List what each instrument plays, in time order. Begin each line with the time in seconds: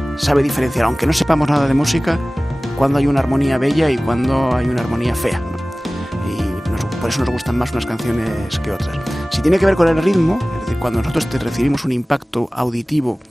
Already playing: fm bass D2, analog polysynth A3 D4 F4, melodica D5
0.22 fm bass D2, analog polysynth A3 D4 F4, kick
0.36 mid tom
0.49 fm bass D2, analog polysynth A3 D4 F4, melodica C5, snare
0.76 fm bass D2, analog polysynth A3 D4 F4, melodica A#4, kick
1.03 fm bass A#1, analog polysynth A#3 C4 F4, kick
1.30 analog polysynth A#3 C4 F4
1.56 fm bass A#1, analog polysynth A#3 C4 F4, melodica A#4, snare
1.83 fm bass A#1, analog polysynth A#3 C4 F4, mid tom
2.10 fm bass A#1, analog polysynth A#3 C4 F4, melodica C5, kick
2.37 fm bass A#1, analog polysynth A#3 C4 D#4, melodica A#4, kick
2.50 mid tom
2.63 fm bass A#1, analog polysynth A#3 C4 F4, snare
2.90 fm bass A#1, analog polysynth A#3 C4 F4
3.17 fm bass D#2, analog polysynth G3 D#4 F4, melodica D#5, kick, closed hi-hat
3.44 analog polysynth G3 D#4 F4, melodica D#5, closed hi-hat
3.71 fm bass D#2, analog polysynth G3 D#4 F4, melodica G5, snare, closed hi-hat
3.97 fm bass D#2, analog polysynth G3 D#4 F4, closed hi-hat, mid tom
4.24 fm bass D#2, analog polysynth G3 D#4 F4, melodica D#5, kick, closed hi-hat
4.51 fm bass D#2, analog polysynth G3 D#4 F4, kick, closed hi-hat
4.65 mid tom
4.78 fm bass D#2, analog polysynth G3 D#4 F4, melodica D5, snare, closed hi-hat
5.05 fm bass D#2, analog polysynth G3 D#4 F4, melodica C5, kick, closed hi-hat
5.31 fm bass F2, analog polysynth A3 D4 F4, kick, closed hi-hat
5.58 analog polysynth A3 D4 F4, closed hi-hat
5.85 fm bass F2, analog polysynth A3 D4 G4, melodica C5, snare, closed hi-hat
6.12 fm bass F2, analog polysynth A3 D4 F4, closed hi-hat, mid tom
6.39 fm bass F2, analog polysynth A3 D4 F4, melodica D5, kick, closed hi-hat
6.65 fm bass F2, analog polysynth A3 D4 F4, melodica C5, kick, closed hi-hat
6.79 mid tom
6.92 fm bass F2, analog polysynth A3 D4 F4, snare, closed hi-hat
7.19 fm bass F2, analog polysynth A3 D4 F4, melodica A5, kick, closed hi-hat
7.46 fm bass D2, analog polysynth A3 D4 F4, melodica F5, kick, closed hi-hat
7.72 analog polysynth A3 D4 F4, melodica F5, closed hi-hat
7.99 fm bass D2, analog polysynth A3 D4 F4, melodica D5, snare, closed hi-hat
8.26 fm bass D2, analog polysynth A3 D4 F4, melodica D#5, closed hi-hat, mid tom
8.53 fm bass D2, analog polysynth A3 D4 F4, melodica D5, kick, closed hi-hat
8.80 fm bass D2, analog polysynth A3 D4 F4, kick, closed hi-hat
8.93 mid tom
9.06 fm bass D2, analog polysynth A3 D4 F4, melodica D5, snare, closed hi-hat
9.33 fm bass D2, analog polysynth A3 D4 F4, kick, closed hi-hat
9.60 fm bass A#1, analog polysynth A#3 C4 F4, melodica C5, kick, closed hi-hat
9.87 analog polysynth A#3 C4 F4, closed hi-hat
10.13 fm bass A#1, analog polysynth A#3 C4 F4, snare, closed hi-hat
10.40 fm bass A#1, analog polysynth A#3 C4 F4, closed hi-hat, mid tom
10.67 fm bass A#1, analog polysynth A#3 C4 F4, melodica F5, kick, closed hi-hat
10.94 fm bass A#1, analog polysynth A#3 C4 F4, kick, closed hi-hat
11.08 mid tom
11.20 fm bass A#1, analog polysynth A#3 C4 F4, snare, closed hi-hat
11.47 fm bass A#1, analog polysynth A#3 C4 F4, closed hi-hat